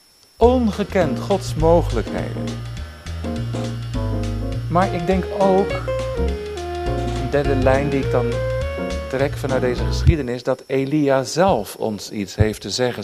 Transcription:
0.42 0.86 D#2 medium
0.42 ride soft
0.73 hi-hat pedal soft
0.73 ride medium
0.89 1.00 E2 soft
0.89 ride soft
1.01 1.45 A#1 medium
1.01 1.17 A#3 medium
1.01 1.18 D#4 soft
1.01 1.18 G#4 soft
1.01 1.18 C5 medium
1.01 ride soft
1.31 cross-stick medium
1.31 hi-hat pedal soft
1.31 ride medium
1.47 1.58 A#2 medium
1.59 2.03 G#1 medium
1.59 ride soft
1.89 hi-hat pedal soft
1.89 ride medium
2.06 2.17 A#3 soft
2.06 2.17 D#4 soft
2.06 2.17 G#4 soft
2.06 2.18 C5 medium
2.06 ride soft
2.17 2.73 A#1 medium
2.17 ride soft
2.35 2.46 A#3 soft
2.35 2.46 D#4 soft
2.35 2.47 G#4 soft
2.35 2.47 C5 soft
2.47 cross-stick medium
2.47 hi-hat pedal soft
2.47 ride soft
2.65 ride soft
2.77 3.04 D#2 medium
2.77 ride soft
3.05 3.33 E2 medium
3.05 hi-hat pedal soft
3.05 ride medium
3.24 3.34 A#3 medium
3.24 3.34 D#4 soft
3.24 3.34 G#4 soft
3.24 3.35 C5 medium
3.24 ride soft
3.36 3.91 A#1 medium
3.36 ride soft
3.53 3.64 A#3 medium
3.53 3.64 D#4 soft
3.53 3.64 G#4 soft
3.53 3.64 C5 medium
3.53 snare soft
3.53 ride soft
3.64 cross-stick soft
3.64 hi-hat pedal medium
3.64 ride medium
3.82 ride soft
3.93 4.49 G#1 medium
3.93 4.10 B3 soft
3.93 4.10 E4 soft
3.93 4.11 A4 soft
3.93 4.11 C#5 medium
3.93 ride soft
4.12 4.37 A#3 soft
4.12 4.38 D#4 medium
4.12 4.38 G#4 soft
4.12 4.38 C5 soft
4.23 hi-hat pedal soft
4.23 ride soft
4.41 4.51 C4 soft
4.41 4.52 F4 soft
4.41 4.52 A#4 soft
4.41 4.52 C#5 soft
4.52 4.96 A#1 medium
4.52 ride soft
4.82 5.12 F4 medium
4.82 cross-stick medium
4.82 hi-hat pedal medium
4.82 ride medium
4.99 muted upright bass stroke soft
4.99 ride soft
5.11 5.66 D#2 medium
5.11 5.44 G#4 medium
5.11 ride medium
5.40 5.84 D#3 medium
5.40 5.84 G#3 medium
5.40 5.84 C#4 soft
5.40 5.85 F#4 medium
5.40 5.70 A#4 medium
5.40 hi-hat pedal medium
5.40 ride medium
5.58 ride soft
5.69 6.13 A#1 medium
5.69 5.78 C#5 medium
5.69 ride soft
5.87 6.16 C5 medium
5.99 cross-stick medium
5.99 hi-hat pedal soft
5.99 ride medium
6.15 6.27 C#2 medium
6.15 6.27 F#3 medium
6.15 6.27 C4 medium
6.15 6.27 F4 medium
6.15 6.28 A#4 medium
6.15 ride soft
6.27 6.83 D#2 medium
6.27 6.58 G#4 medium
6.27 ride medium
6.46 ride soft
6.56 7.33 F4 medium
6.56 hi-hat pedal medium
6.56 ride medium
6.75 ride soft
6.86 7.22 A#1 medium
6.86 7.02 G#3 medium
6.86 7.02 C#4 medium
6.86 7.02 F#4 soft
6.86 7.03 C5 medium
6.86 ride medium
6.96 snare soft
7.06 snare soft
7.16 cross-stick medium
7.16 hi-hat pedal soft
7.16 ride medium
7.25 7.34 D#2 medium
7.33 7.44 C#2 medium
7.33 ride soft
7.44 7.71 G#1 medium
7.44 7.64 F4 medium
7.44 ride medium
7.62 8.05 G#4 medium
7.62 kick medium
7.62 ride medium
7.72 8.00 C#2 medium
7.72 7.89 F3 medium
7.72 7.89 A#3 soft
7.72 7.89 D#4 soft
7.72 7.89 G#4 medium
7.72 hi-hat pedal medium
7.92 ride soft
8.02 8.58 A#1 medium
8.02 8.35 A#4 medium
8.02 ride medium
8.32 8.63 C5 medium
8.32 cross-stick medium
8.32 hi-hat pedal soft
8.32 ride medium
8.50 ride soft
8.60 8.88 D#2 medium
8.60 9.20 C#5 medium
8.60 ride medium
8.77 8.88 F#3 medium
8.77 8.88 C4 soft
8.77 8.88 F4 medium
8.77 8.89 A#4 medium
8.90 9.17 D2 medium
8.90 hi-hat pedal medium
8.90 ride medium
9.19 9.74 A#1 medium
9.19 ride soft
9.48 9.77 F3 medium
9.48 9.77 A#3 soft
9.48 9.77 D#4 medium
9.48 9.77 G#4 medium
9.48 cross-stick medium
9.48 hi-hat pedal medium
9.48 ride medium
9.77 10.08 B1 medium
9.77 9.94 A3 medium
9.77 9.94 D#4 soft
9.77 9.94 G#4 soft
9.77 9.95 B4 medium
9.77 ride soft

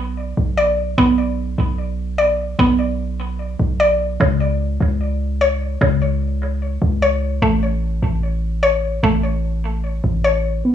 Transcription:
0.00 0.33 B1 loud
0.00 0.58 B3 loud
0.00 0.17 D5 medium
0.37 0.95 B1 loud
0.58 1.78 D5 medium
0.98 1.56 B1 loud
0.98 2.19 B3 loud
1.58 2.55 B1 loud
2.18 3.39 D5 medium
2.59 3.56 B1 loud
2.59 3.80 B3 loud
3.59 4.18 B1 loud
3.80 4.20 D5 loud
4.20 4.78 C#2 loud
4.20 5.41 C#3 loud
4.80 5.77 C#2 loud
5.41 6.62 C#5 loud
5.81 6.78 C#2 loud
5.81 7.02 C#3 medium
6.82 7.40 C#2 loud
7.02 7.42 C#5 loud
7.42 8.00 A1 loud
7.42 8.63 A3 medium
8.03 8.99 A1 loud
8.63 9.84 C#5 loud
9.03 10.00 A1 loud
9.03 10.24 A3 medium
10.04 10.62 A1 loud
10.24 10.64 C#5 medium
10.65 10.74 B3 medium

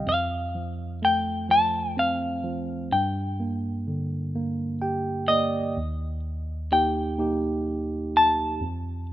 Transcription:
0.06 2.87 F2 medium
0.06 0.98 F5 medium
0.55 1.48 F3 soft
1.02 2.87 A3 soft
1.02 1.51 G5 medium
1.49 2.43 F3 soft
1.49 1.99 A5 medium
1.97 2.89 C4 soft
1.97 2.92 F5 medium
2.44 2.90 F3 soft
2.92 5.73 G2 medium
2.92 4.78 G5 medium
3.40 4.34 A#3 soft
3.87 5.73 D3 soft
4.35 5.28 A#3 soft
4.82 5.74 G4 soft
4.82 5.26 G5 soft
5.28 5.75 A#3 soft
5.28 5.73 D5 soft
5.28 6.19 D#5 medium
5.77 8.57 D#2 soft
6.72 7.18 A#3 soft
6.72 7.17 D#4 soft
6.72 7.18 G4 soft
6.72 8.16 G5 medium
7.19 8.11 A#3 soft
7.19 8.11 D#4 soft
7.19 8.11 G4 soft
8.17 9.06 A5 medium
8.61 9.12 F2 medium

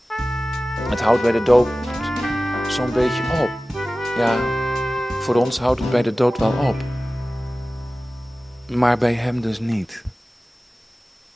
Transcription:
0.10 0.88 A4 medium
0.18 0.86 C2 medium
0.18 kick soft
0.18 open hi-hat soft
0.53 closed hi-hat soft
0.76 0.89 G3 soft
0.76 0.89 C4 soft
0.76 0.89 E4 medium
0.76 0.89 B4 medium
0.76 open hi-hat soft
0.85 1.44 E2 medium
0.85 0.92 F4 soft
0.85 0.95 A#4 medium
0.85 kick soft
0.85 open hi-hat soft
0.90 1.48 G4 medium
0.90 1.50 B4 medium
1.01 snare soft
1.12 snare soft
1.24 closed hi-hat soft
1.46 1.58 C#2 medium
1.46 1.59 A3 medium
1.46 1.59 D4 medium
1.46 1.59 F4 medium
1.46 1.59 C5 medium
1.46 open hi-hat soft
1.58 1.92 D2 medium
1.58 kick soft
1.58 open hi-hat soft
1.63 1.83 A3 medium
1.63 1.83 D4 medium
1.82 2.01 E4 medium
1.82 snare soft
1.86 2.00 C4 medium
1.94 2.28 F#1 medium
1.94 closed hi-hat soft
1.98 2.20 D4 medium
1.98 2.21 F4 medium
2.16 snare medium
2.16 ride medium
2.22 2.87 D4 medium
2.22 2.87 G4 medium
2.30 2.97 G1 medium
2.53 2.99 G3 medium
2.53 2.98 D4 medium
2.53 2.99 F4 medium
2.53 2.99 B4 medium
2.65 closed hi-hat soft
2.88 open hi-hat soft
2.92 3.57 E4 medium
2.92 3.57 A4 medium
3.00 3.33 C2 medium
3.00 kick soft
3.00 open hi-hat soft
3.23 snare soft
3.35 3.68 C#2 medium
3.35 closed hi-hat soft
3.70 4.37 G1 medium
3.70 kick soft
3.70 open hi-hat soft
3.74 3.84 G4 medium
3.74 3.86 B4 medium
3.85 3.97 F4 medium
3.85 3.99 A#4 medium
3.96 4.31 G4 medium
3.96 4.35 B4 loud
4.05 closed hi-hat soft
4.27 4.74 G3 medium
4.27 4.74 C4 soft
4.27 4.74 E4 soft
4.27 5.47 G4 medium
4.27 4.74 C5 medium
4.27 snare medium
4.27 ride medium
4.34 5.49 C5 medium
4.39 4.94 C2 medium
4.75 closed hi-hat soft
4.97 muted upright bass stroke soft
5.10 5.54 G1 medium
5.10 kick soft
5.10 open hi-hat soft
5.33 5.45 G3 medium
5.33 5.45 C4 soft
5.33 5.45 E4 soft
5.33 5.45 B4 medium
5.45 snare soft
5.45 closed hi-hat soft
5.57 5.68 E2 soft
5.68 5.80 G2 medium
5.68 kick soft
5.68 open hi-hat soft
5.80 5.94 C2 medium
5.80 5.94 C3 medium
5.80 5.95 G3 medium
5.80 5.95 D4 medium
5.80 5.96 E4 medium
5.80 5.96 B4 medium
5.80 kick soft
5.80 snare soft
6.17 9.36 D5 soft
6.24 9.43 G5 soft
6.33 9.51 B5 soft
6.38 9.57 C2 medium
6.38 9.62 C3 medium
6.38 9.63 G3 soft
6.38 9.64 D4 medium
6.38 9.64 E4 medium
6.38 9.60 D6 soft
6.38 kick soft
6.38 crash soft
6.43 9.65 B4 medium
6.52 9.70 G6 soft
6.63 9.81 B6 soft
6.74 9.93 D7 soft

